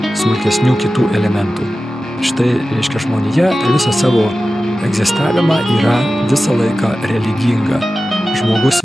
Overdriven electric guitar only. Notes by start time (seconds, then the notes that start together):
0.00 G#2 D#3
0.30 G#2 D#3
0.43 G#2 F3
0.72 G#2 F3
0.86 G#2 F#3
1.16 G#2 F#3
1.30 G#2 F3
1.59 G#2 F3
1.73 D#2 A#2
2.02 D#2 A#2
2.17 D#2 C3
2.46 D#2 C3
2.60 D#2 C#3
2.90 D#2 C#3
3.03 D#2 C3
3.33 D#2 C3
3.46 A#2 F3
3.76 A#2 F3
3.90 A#2 G3
4.19 A#2 G3
4.33 A#2 G#3
4.62 A#2 G#3
4.77 A#2 G3
5.05 A#2 G3
5.19 A#2 F3
5.47 A#2 F3
5.62 A#2 G3
5.90 A#2 G3
6.05 A#2 G#3
6.33 A#2 G#3
6.47 A#2 G3
6.76 A#2 G3
6.91 D#2 A#2
7.21 D#2 A#2
7.35 D#2 C3
7.64 D#2 C3
7.80 G#2 D#3
8.08 G#2 F#3
8.22 G#2 F3
8.51 G#2 F3
8.66 A#2 F3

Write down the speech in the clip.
smulkesnių kitų elementų. Štai, reiškia, žmonija per visą savo egzistavimą yra visą laiką religinga žmogus